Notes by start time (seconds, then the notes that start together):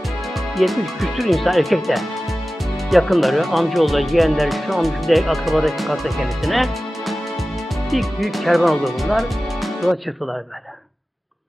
0.03 B3 C#4 E4 G#4 B4 G#5 C#6 E6, kick, closed hi-hat, shaker
0.24 snare, closed hi-hat
0.36 kick, closed hi-hat, high woodblock, shaker
0.57 closed hi-hat
0.68 snare, clap, closed hi-hat, shaker
0.88 closed hi-hat, high woodblock
1.00 B3 C#4 E4 G#4, kick, closed hi-hat, high woodblock, shaker
1.21 closed hi-hat
1.30 A3 C#4 E4 A4 E5 E6, kick, closed hi-hat, shaker
1.53 closed hi-hat
1.64 closed hi-hat, shaker
1.84 A3 C#4 E4 A4, closed hi-hat
1.96 snare, clap, closed hi-hat, shaker
2.17 closed hi-hat
2.28 kick, closed hi-hat, shaker
2.48 closed hi-hat
2.59 G1 G3 B3 D4 F#4 F#5 B5 D6, kick, closed hi-hat, shaker
2.79 closed hi-hat
2.91 kick, closed hi-hat, high woodblock, shaker
3.12 closed hi-hat
3.21 G3 B3 D4 F#4, snare, clap, closed hi-hat, shaker
3.43 closed hi-hat, high woodblock
3.56 closed hi-hat, high woodblock, shaker
3.76 closed hi-hat
3.86 D1 A3 C#4 D4 F#4 A4 C#6, kick, closed hi-hat, shaker
4.08 closed hi-hat
4.18 E1 A3 C#4 D4 F#4, kick, closed hi-hat, shaker
4.40 closed hi-hat
4.51 snare, clap, closed hi-hat, shaker
4.72 closed hi-hat
4.83 F#1, closed hi-hat, shaker
5.03 closed hi-hat
5.14 E1 B3 C#4 E4 G#4 B4 G#5 E6, kick, closed hi-hat, shaker
5.35 snare, closed hi-hat
5.47 F#1, closed hi-hat, high woodblock, shaker
5.68 closed hi-hat
5.79 snare, clap, closed hi-hat, shaker
5.98 G#1, closed hi-hat, high woodblock
6.10 G#1 B3 C#4 E4 G#4, kick, closed hi-hat, high woodblock, shaker
6.31 closed hi-hat
6.42 A1 A3 C#4 E4 A4 E5 C#6, kick, closed hi-hat, shaker
6.64 closed hi-hat
6.74 closed hi-hat, shaker
6.94 A3 C#4 E4 A4, closed hi-hat
7.07 snare, clap, closed hi-hat, shaker
7.27 closed hi-hat
7.39 A1, kick, closed hi-hat, shaker
7.58 closed hi-hat
7.70 G1 G3 B3 D4 F#4 F#5 B5 D6, kick, closed hi-hat, shaker
7.90 closed hi-hat
8.02 kick, closed hi-hat, high woodblock, shaker
8.23 closed hi-hat
8.32 G3 B3 D4 F#4, snare, clap, closed hi-hat, shaker
8.54 closed hi-hat, high woodblock
8.66 closed hi-hat, high woodblock, shaker
8.87 closed hi-hat
8.97 D1 A3 C#4 D4 F#4 A4 C#6, kick, closed hi-hat, shaker
9.19 closed hi-hat
9.28 E1 A3 C#4 D4 F#4, kick, closed hi-hat, shaker
9.50 closed hi-hat
9.62 snare, clap, closed hi-hat, shaker
9.83 closed hi-hat